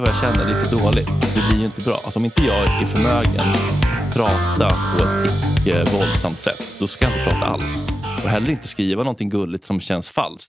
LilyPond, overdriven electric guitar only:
\new Staff \with { instrumentName = "Overdriven electric guitar" } { \clef bass \time 4/4 \key g \minor \tempo 4 = 103 <g, d g>4 <g, d>16 <g, d>8 <g, d>16 <g, d>16 <a, e>16 r4. | <c g c'>8 <g, d>16 <g, d>16 <d a>16 <g, d>16 <g, d>16 <g, d g>8 <g, d>16 <bes, f>16 <g, d>16 r16 <f c' f'>8 <g, d>16 | <g, d g>4 <g, d>16 <g, d>8 <g, d>16 <g, d>16 <a, e>16 r4. | <c g c'>8 <g, d>16 <g, d>16 <d a>16 <g, d>16 <g, d>16 <g, d>16 <bes, f bes>4 <ees bes ees'>8 <g, d g>8 | }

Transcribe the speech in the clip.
vad jag känner, det är så dåligt. För det blir ju inte bra. Alltså, om inte jag är förmögen att prata på ett icke våldsamt sätt, då ska jag inte prata alls. Och heller inte skriva någonting gulligt som känns falskt.